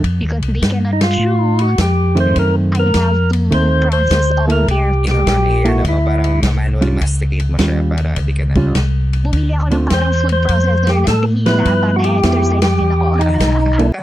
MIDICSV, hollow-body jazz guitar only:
0, 0, Header, 1, 2, 480
1, 0, Start_track
1, 0, Tempo, 580833
1, 26, Time_signature, 4, 2, 24, 8
1, 11507, End_track
2, 0, Start_track
2, 0, Title_t, "Hollow-body jazz guitar"
2, 0, Program_c, 0, 26
2, 1779, Note_on_c, 0, 51, 59
2, 1786, Note_on_c, 0, 57, 60
2, 1787, Note_on_c, 0, 60, 65
2, 2390, Note_off_c, 0, 51, 0
2, 2394, Note_off_c, 0, 57, 0
2, 2394, Note_off_c, 0, 60, 0
2, 2899, Note_on_c, 0, 51, 50
2, 2904, Note_on_c, 0, 57, 56
2, 2910, Note_on_c, 0, 60, 56
2, 3190, Note_off_c, 0, 51, 0
2, 3193, Note_off_c, 0, 57, 0
2, 3196, Note_off_c, 0, 60, 0
2, 3698, Note_on_c, 0, 58, 56
2, 3704, Note_on_c, 0, 64, 57
2, 3709, Note_on_c, 0, 69, 58
2, 3846, Note_off_c, 0, 58, 0
2, 3849, Note_off_c, 0, 64, 0
2, 3851, Note_off_c, 0, 69, 0
2, 4667, Note_on_c, 0, 58, 58
2, 4670, Note_on_c, 0, 64, 61
2, 4676, Note_on_c, 0, 69, 68
2, 4810, Note_off_c, 0, 58, 0
2, 4812, Note_off_c, 0, 64, 0
2, 4815, Note_off_c, 0, 69, 0
2, 5628, Note_on_c, 0, 55, 55
2, 5630, Note_on_c, 0, 61, 61
2, 5638, Note_on_c, 0, 65, 62
2, 5771, Note_off_c, 0, 55, 0
2, 5772, Note_off_c, 0, 61, 0
2, 5776, Note_off_c, 0, 65, 0
2, 6269, Note_on_c, 0, 55, 49
2, 6274, Note_on_c, 0, 61, 47
2, 6280, Note_on_c, 0, 65, 52
2, 6556, Note_off_c, 0, 55, 0
2, 6558, Note_off_c, 0, 61, 0
2, 6562, Note_off_c, 0, 65, 0
2, 7073, Note_on_c, 0, 55, 56
2, 7079, Note_on_c, 0, 61, 58
2, 7081, Note_on_c, 0, 65, 69
2, 7214, Note_off_c, 0, 55, 0
2, 7217, Note_off_c, 0, 61, 0
2, 7218, Note_off_c, 0, 65, 0
2, 8023, Note_on_c, 0, 50, 55
2, 8031, Note_on_c, 0, 57, 60
2, 8032, Note_on_c, 0, 60, 59
2, 8035, Note_on_c, 0, 65, 60
2, 8169, Note_off_c, 0, 50, 0
2, 8173, Note_off_c, 0, 57, 0
2, 8174, Note_off_c, 0, 60, 0
2, 8175, Note_off_c, 0, 65, 0
2, 9469, Note_on_c, 0, 53, 63
2, 9474, Note_on_c, 0, 59, 60
2, 9480, Note_on_c, 0, 64, 62
2, 10077, Note_off_c, 0, 53, 0
2, 10080, Note_off_c, 0, 59, 0
2, 10083, Note_off_c, 0, 64, 0
2, 10110, Note_on_c, 0, 53, 47
2, 10114, Note_on_c, 0, 59, 52
2, 10120, Note_on_c, 0, 64, 57
2, 10398, Note_off_c, 0, 53, 0
2, 10400, Note_off_c, 0, 59, 0
2, 10403, Note_off_c, 0, 64, 0
2, 11396, Note_on_c, 0, 58, 60
2, 11399, Note_on_c, 0, 64, 59
2, 11408, Note_on_c, 0, 69, 59
2, 11507, Note_off_c, 0, 58, 0
2, 11507, Note_off_c, 0, 64, 0
2, 11507, Note_off_c, 0, 69, 0
2, 11507, End_track
0, 0, End_of_file